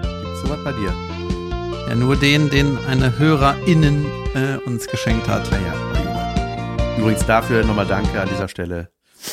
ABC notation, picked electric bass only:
X:1
M:4/4
L:1/8
Q:1/4=142
K:Bblyd
V:1 name="Picked electric bass" clef=bass
F,, F,, F,, E,, F,, F,, F,, B,,,- | B,,, B,,, B,,, B,,, B,,, B,,, B,,, B,,, | C,, C,, C,, B,,, z4 | B,,, B,,, B,,, B,,, B,,, B,,, B,,, B,,, |
B,,, B,,, B,,, B,,, B,,, B,,, B,,, B,,, |]